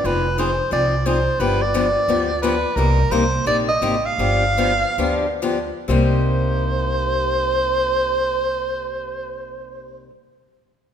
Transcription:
0.04 upright bass F1, steel-string acoustic guitar F3 C4 D#4 G#4, soprano saxophone B4
0.38 steel-string acoustic guitar F3 C4 D#4 G#4, soprano saxophone C5
0.71 upright bass C2, steel-string acoustic guitar F3 C4 D#4 G#4, soprano saxophone D5
1.06 steel-string acoustic guitar F3 C4 D#4 G#4, soprano saxophone C5
1.40 upright bass G1, steel-string acoustic guitar D3 F3 B3 D4 G4, soprano saxophone B4
1.62 soprano saxophone D5
1.74 steel-string acoustic guitar D3 F3 B3 D4 G4
2.08 upright bass D2, steel-string acoustic guitar D3 F3 B3 D4 G4
2.42 steel-string acoustic guitar D3 F3 B3 D4 G4, soprano saxophone B4
2.76 upright bass C2, steel-string acoustic guitar C3 G3 A#3 D#4 G4, soprano saxophone A#4
3.10 upright bass C2, steel-string acoustic guitar C3 G3 A#3 D#4 G4, soprano saxophone C5
3.46 upright bass A#1, steel-string acoustic guitar C3 G3 A#3 D#4 G4, soprano saxophone D5
3.68 soprano saxophone D#5
3.81 upright bass G#1, steel-string acoustic guitar C3 G3 A#3 D#4 G4
4.06 soprano saxophone F5
4.18 upright bass G1, steel-string acoustic guitar D3 F3 B3 D4 G4
4.57 steel-string acoustic guitar D3 F3 B3 D4 G4
4.98 upright bass D2, steel-string acoustic guitar D3 F3 B3 D4 G4
5.42 steel-string acoustic guitar D3 F3 B3 D4 G4
5.88 upright bass C2, steel-string acoustic guitar C3 G3 A#3 D#4 G4, soprano saxophone C5

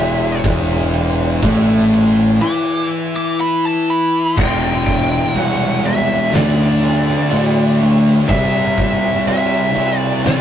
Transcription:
Already playing: fingered electric bass E1, distorted electric guitar E2 E3, lead electric guitar E5
0.44 fingered electric bass E1, distorted electric guitar E2 E3, kick, crash
0.94 crash
1.43 fingered electric bass A1, distorted electric guitar A2 A3, kick, crash
1.92 crash
2.41 distorted electric guitar E3 E4, lead electric guitar D6
3.16 lead electric guitar D6
3.41 lead electric guitar B5
3.65 lead electric guitar A5
3.90 lead electric guitar B5
4.37 fingered electric bass E1, distorted electric guitar E2 B2 E3, lead electric guitar G5, kick, crash
4.86 kick, crash
5.35 fingered electric bass C2, lead electric guitar F#5, crash
5.84 distorted electric guitar E2 B2 E3, lead electric guitar E5, crash
6.33 fingered electric bass D2, distorted electric guitar D3 A3 D4, lead electric guitar D5, snare, crash
6.82 crash
7.09 snare
7.31 fingered electric bass A2, crash
7.80 distorted electric guitar D3 A3 D4, crash
8.29 fingered electric bass C2, distorted electric guitar C3 G3 C4, lead electric guitar E5, kick, crash
8.78 kick, crash
9.27 fingered electric bass C2, lead electric guitar E5, crash
9.76 fingered electric bass C2, distorted electric guitar C3 G3 C4, crash
9.98 lead electric guitar D5
10.24 fingered electric bass C2, lead electric guitar D5, snare, crash

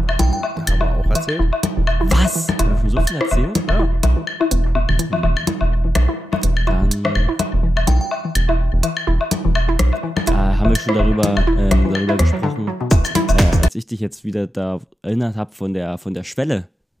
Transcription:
Already playing: analog synth bass E1, downlifter
0.09 high woodblock, low woodblock
0.19 analog synth bass B1, synth arpeggio sound E4, synth bell G5, closed hi-hat, low conga
0.33 synth bell G5
0.43 low woodblock
0.57 synth arpeggio sound E3
0.67 analog synth bass E1, closed hi-hat, high woodblock
0.80 synth arpeggio sound E4, snare, low woodblock
0.91 closed hi-hat
1.05 analog synth bass E1
1.15 synth arpeggio sound E3, closed hi-hat, low woodblock
1.29 high woodblock
1.39 analog synth bass E1, synth arpeggio sound E4, closed hi-hat
1.53 low woodblock
1.63 closed hi-hat, low conga
1.77 analog synth bass E1, synth arpeggio sound E3
1.87 closed hi-hat, high woodblock, low woodblock
2.01 synth arpeggio sound E4
2.11 analog synth bass B1, cross-stick, closed hi-hat, low conga
2.25 low woodblock
2.35 synth arpeggio sound E3, closed hi-hat
2.49 snare, low conga, high woodblock
2.59 analog synth bass E1, synth arpeggio sound E4, closed hi-hat, low woodblock
2.84 closed hi-hat
2.97 analog synth bass E1, synth arpeggio sound E3, low woodblock
3.07 closed hi-hat, high woodblock
3.21 synth arpeggio sound E4, cross-stick
3.31 analog synth bass E1, low woodblock
3.45 snare
3.55 synth arpeggio sound E3, closed hi-hat, low conga
3.69 analog synth bass E1, high woodblock, low woodblock
3.79 synth arpeggio sound E4, closed hi-hat
3.93 closed hi-hat
4.03 analog synth bass B1, closed hi-hat, low conga, low woodblock
4.17 synth arpeggio sound E3
4.27 closed hi-hat, high woodblock
4.41 synth arpeggio sound E4, low woodblock
4.51 analog synth bass E1, synth arpeggio sound B3, closed hi-hat
4.65 snare
4.74 synth arpeggio sound B2, closed hi-hat, low woodblock
4.89 analog synth bass E1, synth arpeggio sound D3, high woodblock
4.99 synth arpeggio sound E3, closed hi-hat
5.13 synth arpeggio sound E3, low woodblock
5.23 analog synth bass E1, synth arpeggio sound E3, closed hi-hat, low woodblock
5.37 high woodblock
5.47 synth arpeggio sound E4, closed hi-hat, low conga
5.61 analog synth bass E1, low woodblock
5.72 closed hi-hat
5.85 synth arpeggio sound E3
5.95 analog synth bass B1, cross-stick, closed hi-hat, low conga, high woodblock, low woodblock
6.09 synth arpeggio sound E4
6.20 closed hi-hat
6.33 snare, low conga, low woodblock
6.43 analog synth bass E1, synth arpeggio sound E3, closed hi-hat, open hi-hat
6.57 high woodblock
6.67 synth arpeggio sound E4, closed hi-hat, low woodblock
6.81 analog synth bass E1, closed hi-hat
6.91 closed hi-hat
7.05 synth arpeggio sound E3, cross-stick, low woodblock
7.15 analog synth bass E1, closed hi-hat, high woodblock
7.29 synth arpeggio sound E4, snare
7.39 closed hi-hat, low conga, low woodblock
7.53 analog synth bass E1
7.63 synth arpeggio sound E3, closed hi-hat
7.77 high woodblock, low woodblock
7.87 analog synth bass B1, synth arpeggio sound E4, synth bell G5, closed hi-hat, low conga
8.01 synth bell G5
8.11 closed hi-hat, low woodblock
8.25 synth arpeggio sound E3
8.35 analog synth bass E1, closed hi-hat, high woodblock
8.49 synth arpeggio sound E4, snare, low woodblock
8.58 closed hi-hat
8.73 analog synth bass E1
8.83 synth arpeggio sound E3, closed hi-hat, low woodblock
8.97 high woodblock
9.07 analog synth bass E1, synth arpeggio sound E4, closed hi-hat
9.21 low woodblock
9.31 closed hi-hat, low conga
9.45 analog synth bass E1, synth arpeggio sound E3
9.55 closed hi-hat, high woodblock, low woodblock
9.69 synth arpeggio sound E4
9.79 analog synth bass B1, cross-stick, closed hi-hat, low conga
9.93 low woodblock
10.03 synth arpeggio sound E3, closed hi-hat
10.17 snare, low conga, high woodblock
10.27 analog synth bass E1, synth arpeggio sound E4, closed hi-hat, low woodblock
10.51 closed hi-hat
10.64 analog synth bass E1, synth arpeggio sound E3, closed hi-hat, low woodblock
10.75 closed hi-hat, high woodblock
10.89 synth arpeggio sound E4, cross-stick
10.99 analog synth bass E1, closed hi-hat, low woodblock
11.12 snare
11.23 synth arpeggio sound E3, closed hi-hat, low conga
11.37 analog synth bass E1, high woodblock, low woodblock
11.47 synth arpeggio sound E4, closed hi-hat
11.61 closed hi-hat
11.71 analog synth bass B1, cross-stick, closed hi-hat, low conga, low woodblock
11.85 synth arpeggio sound E3
11.95 snare, closed hi-hat, high woodblock
12.09 synth arpeggio sound E4, low woodblock
12.19 analog synth bass E2, synth arpeggio sound E3, cross-stick, snare, closed hi-hat
12.32 synth arpeggio sound F#3, snare, closed hi-hat
12.43 synth arpeggio sound D3
12.67 synth arpeggio sound F#3
12.81 synth arpeggio sound B2
12.91 analog synth bass E1, synth arpeggio sound E3, kick, closed hi-hat, low woodblock, shaker
13.05 high woodblock, shaker
13.15 synth arpeggio sound E4, closed hi-hat, low conga
13.29 analog synth bass E1, low woodblock, shaker
13.38 kick, snare, clap, closed hi-hat, shaker
13.53 synth arpeggio sound E3, kick, shaker
13.63 analog synth bass B1, closed hi-hat, low conga, high woodblock, low woodblock

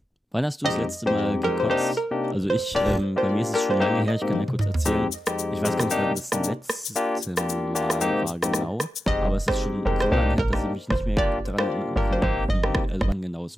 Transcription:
0.64 tine electric piano F2 G#3 C4 D#4 G4, synth pluck D#5
1.05 tine electric piano F2 G#3 C4 D#4 G4, synth pluck C5
1.43 tine electric piano F2 G#3 C4 D#4 G4, synth pluck A#4
1.60 synth pluck C5
1.69 tine electric piano C3 A#3 D4 D#4 G4, synth pluck C5
1.97 synth pluck A#4
2.11 tine electric piano C3 A#3 D4 D#4 G4
2.50 synth pluck C5
2.74 tine electric piano A#3 D4 F4 G4, synth pluck D5
3.16 tine electric piano A#3 D4 F4 G4, synth pluck C5
3.53 tine electric piano A#3 D4 F4 G4, synth pluck A#4
3.70 synth pluck C5
3.80 tine electric piano G#2 A#3 C4 D#4 G4, synth pluck C5
4.08 synth pluck D#5
4.21 tine electric piano G#2 A#3 C4 D#4 G4
4.33 high tom
4.48 mid tom
4.59 mid tom
4.74 floor tom
4.85 tine electric piano F2 G#3 C4 D#4 G4, shaker
5.12 shaker
5.27 tine electric piano F2 G#3 C4 D#4 G4, cross-stick, shaker
5.39 shaker
5.64 tine electric piano F2 G#3 C4 D#4 G4, shaker
5.79 cross-stick, shaker
5.90 tine electric piano C3 A#3 D4 D#4 G4, shaker
6.16 shaker
6.32 tine electric piano C3 A#3 D4 D#4 G4, cross-stick, shaker
6.44 shaker
6.70 cross-stick, shaker
6.85 shaker
6.96 tine electric piano A#3 D4 F4 G4, shaker
7.22 shaker
7.37 tine electric piano A#3 D4 F4 G4, cross-stick, shaker
7.49 shaker
7.75 tine electric piano A#3 D4 F4 G4, shaker
7.90 cross-stick, shaker
8.01 tine electric piano G#2 A#3 C4 D#4 G4, shaker
8.27 shaker
8.42 tine electric piano G#2 A#3 C4 D#4 G4, cross-stick, shaker
8.53 cross-stick, shaker
8.80 cross-stick, shaker
8.96 shaker
9.06 log drum bass F1, tine electric piano G#3 C4 D#4 G4, synth pluck D#5, kick
9.48 tine electric piano G#3 C4 D#4 G4, synth pluck C5, kick, cross-stick
9.85 log drum bass F1, tine electric piano G#3 C4 D#4 G4, synth pluck A#4
10.00 synth pluck C5, cross-stick
10.11 log drum bass C2, tine electric piano A#3 D4 D#4 G4, synth pluck C5
10.38 log drum bass A#1, synth pluck A#4, kick
10.53 tine electric piano A#3 D4 D#4 G4, cross-stick
10.90 log drum bass F1, synth pluck C5, kick, cross-stick
11.17 log drum bass G1, tine electric piano A#3 D4 F4 G4, synth pluck D5, kick
11.58 tine electric piano A#3 D4 F4 G4, synth pluck C5, cross-stick
11.96 log drum bass G1, tine electric piano A#3 D4 F4 G4, synth pluck A#4
12.13 synth pluck C5
12.22 log drum bass G#1, tine electric piano A#3 C4 D#4 G4, synth pluck C5, kick
12.49 log drum bass G1, synth pluck D#5
12.63 tine electric piano A#3 C4 D#4 G4, cross-stick
12.75 kick, cross-stick
13.01 log drum bass G1, kick, cross-stick

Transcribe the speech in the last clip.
Wann hast du das letzte Mal gekotzt? Also ich, ähm, bei mir ist es schon lange her, ich kann ja kurz erzählen. Ich weiß gar nicht, wann das letzte Mal war genau, aber es ist schon so lange her, dass ich mich nicht mehr daran erinnern kann, wie, also wann genau es